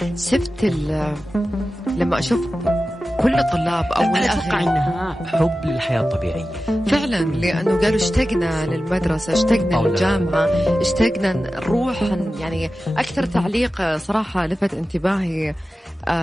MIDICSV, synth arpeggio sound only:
0, 0, Header, 1, 2, 480
1, 0, Start_track
1, 0, Tempo, 666667
1, 9, Time_signature, 4, 2, 24, 8
1, 9714, End_track
2, 0, Start_track
2, 0, Title_t, "Synth arpeggio sound"
2, 0, Program_c, 0, 84
2, 8, Note_on_c, 0, 53, 97
2, 111, Note_off_c, 0, 53, 0
2, 248, Note_on_c, 0, 65, 74
2, 351, Note_off_c, 0, 65, 0
2, 489, Note_on_c, 0, 48, 90
2, 557, Note_off_c, 0, 48, 0
2, 729, Note_on_c, 0, 53, 75
2, 797, Note_off_c, 0, 53, 0
2, 969, Note_on_c, 0, 56, 101
2, 1071, Note_off_c, 0, 56, 0
2, 1103, Note_on_c, 0, 55, 78
2, 1157, Note_off_c, 0, 55, 0
2, 1343, Note_on_c, 0, 60, 75
2, 1424, Note_off_c, 0, 60, 0
2, 1449, Note_on_c, 0, 60, 82
2, 1551, Note_off_c, 0, 60, 0
2, 1584, Note_on_c, 0, 48, 80
2, 1637, Note_off_c, 0, 48, 0
2, 1690, Note_on_c, 0, 65, 71
2, 1757, Note_off_c, 0, 65, 0
2, 1824, Note_on_c, 0, 53, 78
2, 1877, Note_off_c, 0, 53, 0
2, 1930, Note_on_c, 0, 53, 92
2, 2032, Note_off_c, 0, 53, 0
2, 2170, Note_on_c, 0, 65, 75
2, 2272, Note_off_c, 0, 65, 0
2, 2410, Note_on_c, 0, 48, 92
2, 2477, Note_off_c, 0, 48, 0
2, 2649, Note_on_c, 0, 53, 75
2, 2717, Note_off_c, 0, 53, 0
2, 2889, Note_on_c, 0, 57, 102
2, 2991, Note_off_c, 0, 57, 0
2, 3024, Note_on_c, 0, 55, 79
2, 3077, Note_off_c, 0, 55, 0
2, 3263, Note_on_c, 0, 65, 78
2, 3317, Note_off_c, 0, 65, 0
2, 3504, Note_on_c, 0, 53, 83
2, 3584, Note_off_c, 0, 53, 0
2, 3744, Note_on_c, 0, 52, 75
2, 3824, Note_off_c, 0, 52, 0
2, 3849, Note_on_c, 0, 52, 99
2, 3951, Note_off_c, 0, 52, 0
2, 4089, Note_on_c, 0, 64, 73
2, 4191, Note_off_c, 0, 64, 0
2, 4329, Note_on_c, 0, 48, 94
2, 4397, Note_off_c, 0, 48, 0
2, 4569, Note_on_c, 0, 52, 74
2, 4637, Note_off_c, 0, 52, 0
2, 4809, Note_on_c, 0, 57, 101
2, 4911, Note_off_c, 0, 57, 0
2, 4943, Note_on_c, 0, 55, 77
2, 4997, Note_off_c, 0, 55, 0
2, 5183, Note_on_c, 0, 64, 77
2, 5237, Note_off_c, 0, 64, 0
2, 5423, Note_on_c, 0, 52, 82
2, 5503, Note_off_c, 0, 52, 0
2, 5663, Note_on_c, 0, 52, 75
2, 5743, Note_off_c, 0, 52, 0
2, 5769, Note_on_c, 0, 53, 98
2, 5871, Note_off_c, 0, 53, 0
2, 6009, Note_on_c, 0, 65, 75
2, 6111, Note_off_c, 0, 65, 0
2, 6249, Note_on_c, 0, 48, 91
2, 6317, Note_off_c, 0, 48, 0
2, 6489, Note_on_c, 0, 53, 74
2, 6557, Note_off_c, 0, 53, 0
2, 6729, Note_on_c, 0, 57, 103
2, 6831, Note_off_c, 0, 57, 0
2, 6864, Note_on_c, 0, 55, 78
2, 6917, Note_off_c, 0, 55, 0
2, 7104, Note_on_c, 0, 65, 77
2, 7157, Note_off_c, 0, 65, 0
2, 7344, Note_on_c, 0, 53, 82
2, 7424, Note_off_c, 0, 53, 0
2, 7584, Note_on_c, 0, 53, 73
2, 7664, Note_off_c, 0, 53, 0
2, 7688, Note_on_c, 0, 53, 96
2, 7791, Note_off_c, 0, 53, 0
2, 7928, Note_on_c, 0, 65, 77
2, 8031, Note_off_c, 0, 65, 0
2, 8168, Note_on_c, 0, 48, 96
2, 8237, Note_off_c, 0, 48, 0
2, 8407, Note_on_c, 0, 53, 74
2, 8476, Note_off_c, 0, 53, 0
2, 8648, Note_on_c, 0, 56, 105
2, 8751, Note_off_c, 0, 56, 0
2, 8782, Note_on_c, 0, 55, 76
2, 8836, Note_off_c, 0, 55, 0
2, 9023, Note_on_c, 0, 41, 79
2, 9103, Note_off_c, 0, 41, 0
2, 9263, Note_on_c, 0, 51, 84
2, 9295, Note_off_c, 0, 51, 0
2, 9502, Note_on_c, 0, 53, 74
2, 9556, Note_off_c, 0, 53, 0
2, 9608, Note_on_c, 0, 53, 99
2, 9711, Note_off_c, 0, 53, 0
2, 9714, End_track
0, 0, End_of_file